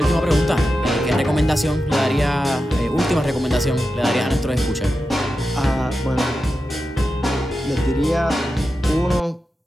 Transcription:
Already playing: F3 C4 F4 G#4 C5
0.03 D2 C5, kick, hi-hat pedal, open hi-hat
0.30 F4 G#4, kick, hi-hat pedal, open hi-hat
0.56 C2 G#4 C5, kick, hi-hat pedal, open hi-hat
0.83 F1 C4 F4 G#4 A#4 D#5, snare
1.10 G1 F4 G#4, mid tom
1.25 floor tom
1.37 G#1 D#4 G#4, kick, closed hi-hat
1.63 G#1 G4 A#4, closed hi-hat
1.90 G#2 G#4 C5, snare, closed hi-hat
2.17 F2, kick, closed hi-hat
2.44 D#4 G#4, closed hi-hat
2.70 D#2 G#4 C5, kick, closed hi-hat
2.96 G#1 D#4 A#4, snare, closed hi-hat
3.23 F1 F4 G#4, open hi-hat
3.50 G1 G4 A#4, kick, closed hi-hat
3.76 G1 G#4 C5, closed hi-hat
4.03 G2 A#4 D5, snare, closed hi-hat
4.30 D#2, kick, closed hi-hat
4.56 G4 A#4, kick, closed hi-hat
4.84 D2 A#4 D5, kick, closed hi-hat
5.10 G1 G4 C5, snare, closed hi-hat
5.36 A#1 G4 A#4, open hi-hat
5.63 C2 D#4 G4, kick, closed hi-hat
5.90 C2 G4 A#4, closed hi-hat
6.16 D#2 G4 C5, snare, closed hi-hat
6.43 D2, kick, closed hi-hat
6.69 D#4 G4, closed hi-hat
6.96 C2 G#4 C5, kick, closed hi-hat
7.23 G4 A#4, snare, closed hi-hat
7.49 F1 F4 G#4, open hi-hat
7.76 C2 G4 A#4, kick, closed hi-hat
8.02 C2 G#4 C5, closed hi-hat
8.29 D#2 G4 D5, snare, closed hi-hat
8.57 C2, kick, closed hi-hat
8.83 G4 C5, kick, closed hi-hat
9.09 A#4 D5, kick, closed hi-hat

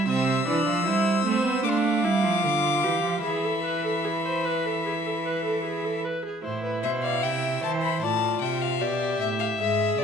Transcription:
0.08 C3 C4 E5 E6
0.47 E3 D4 D5
0.67 F3
0.86 G3 E4 C5
1.25 A3 C4
1.45 B3
1.64 A3 D4 F5 D6
1.71 C6
1.78 D6
2.04 G3 E4
2.23 F3
2.43 D3 F4
2.83 E3 G4
3.03 F3
3.23 E3 G#4 E5 B5
3.44 A4
3.64 B4
3.85 A4
4.04 G#4
4.24 C5
4.45 B4
4.65 A4
4.86 G#4
5.06 A4
5.25 B4
5.45 A4
5.65 G#4
5.85 A4
6.05 B4
6.25 G#4
6.43 A2 E4 C5
6.64 B4
6.83 B2 C5 E5
7.03 D5 F5
7.23 C3 E5 G5
7.63 E3 C5 A5
7.82 B5
8.02 A2 F4 D5 A5
8.41 C3 E5 G5
8.62 F5
8.81 B2 G4 D5
9.20 A2 E5
9.39 F5
9.59 G#2 G#4 E5
9.98 C3 D5

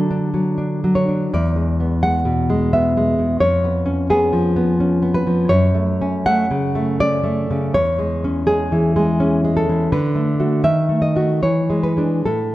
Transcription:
Already playing: D3 F#3 A4
0.11 D4
0.34 F#3
0.58 D4
0.84 F#3
0.95 C#5
1.09 D4
1.34 E2 D5
1.56 G#3
1.80 B3
2.02 G#3 F#5
2.25 B2
2.50 G#3
2.73 B3 E5
2.97 G#3
3.19 B2
3.40 F2 C#5
3.64 B3
3.86 C#4
4.10 B3 G#4
4.33 F3
4.56 B3
4.80 C#4
5.02 B3
5.14 B4
5.27 F3
5.49 F#2 C#5
5.75 A3
6.01 C#4
6.26 A3 F#5
6.51 C#3
6.75 A3
7.00 C#4 D5
7.24 A3
7.51 C#3
7.74 E2 C#5
7.99 G#3
8.24 C#4
8.47 G#3 G#4
8.72 E3
8.96 G#3
9.20 C#4
9.44 G#3
9.57 A4
9.69 E3
9.92 D3 B4
10.15 A3
10.40 A3 F#4
10.64 D#3 E5
10.89 A3
11.02 D#5
11.16 A3 F#4
11.43 E3 C#5
11.70 G#3
11.83 B4
11.97 G#3 D4
12.26 A2 A4

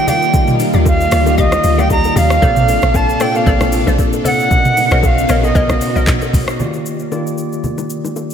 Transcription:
Already playing: D#3 G3 A#3 D#4 F4 G4 C#5 D5 F5
0.07 G4 D5 F5 G5, open hi-hat, low conga, shaker
0.22 shaker
0.33 D#3 A#3 F4 G4 D#5, kick, low conga, shaker
0.47 mid tom, shaker
0.60 open hi-hat, low bongo, shaker
0.73 D#2 G4 D5 F5, shaker
0.86 F5, kick, high bongo, shaker
1.01 shaker
1.11 D2 D#3 A#3 F4 G4 D5 F5, cross-stick, open hi-hat, shaker
1.26 A#3 D#4 F4 G4 D#5, high bongo, shaker
1.38 G4 D#5 F5, kick, low conga, shaker
1.52 cross-stick, low bongo, shaker
1.64 D2, open hi-hat, shaker
1.78 G4 D5 F5 G5, low bongo, shaker
1.90 A#5, kick, high bongo, shaker
2.04 high bongo, shaker
2.16 D#2 G4 D5 F5, open hi-hat, low conga, shaker
2.30 cross-stick, shaker
2.42 A#1 A#2 C3 A#3 C4 D4 A4 C5 D5, kick, low conga, shaker
2.56 mid tom, shaker
2.68 open hi-hat, low bongo, shaker
2.82 A#1, cross-stick, shaker
2.94 A5, kick, high bongo, shaker
3.09 shaker
3.20 A#2 A#3 C4 A4 C5 D5 G5, cross-stick, open hi-hat, shaker
3.34 A#2 A#3 C4 A4 C5 F5, high bongo, shaker
3.42 D5
3.46 A1 A4 C5 D5, kick, low conga, shaker
3.61 A#1, cross-stick, low bongo, shaker
3.72 open hi-hat, shaker
3.87 A#1 A4 C5 D5, low bongo, shaker
3.98 kick, high bongo, shaker
4.13 high bongo, shaker
4.24 A4 C5 D5 F#5, open hi-hat, low conga, shaker
4.40 shaker
4.51 B2 C#3 B3 C#4 D#4 F#4 A#4 D5, kick, low conga, shaker
4.58 D#5
4.65 mid tom, shaker
4.77 open hi-hat, low bongo, shaker
4.91 B1 A#4 C#5 D#5, cross-stick, shaker
5.03 F5, kick, high bongo, shaker
5.18 shaker
5.29 A#1 B2 B3 C#4 A#4 C#5 D#5, cross-stick, open hi-hat, shaker
5.43 B2 B3 C#4 A#4 D#5, high bongo, shaker
5.55 A#1 A#4 C#5 D#5, kick, low conga, shaker
5.69 B1, cross-stick, low bongo, shaker
5.81 open hi-hat, shaker
5.95 B1 A#4 C#5 D#5, low bongo, shaker
6.07 A#1, kick, clap, high bongo, shaker
6.22 high bongo, shaker
6.33 A#1, kick, open hi-hat, low conga, shaker
6.48 cross-stick, shaker
6.59 D#3 A#3 F4 G4 D5, low conga, shaker
6.74 shaker
6.86 shaker
6.99 shaker
7.11 D#3 A#3 F4 G4 D5, high bongo, shaker
7.27 shaker
7.38 shaker
7.53 shaker
7.64 low conga, shaker
7.78 low bongo, shaker
7.90 shaker
8.04 low bongo, shaker
8.16 high bongo, shaker

